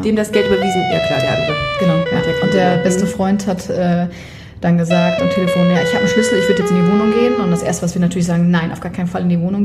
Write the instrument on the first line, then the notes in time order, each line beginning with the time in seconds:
alto saxophone
0.34 B4
0.63 F#5
0.92 E5
1.49 D5
1.78 C#5
2.06 B4
4.91 E5
5.19 C#5
5.47 C#5
5.75 B4
6.61 G#4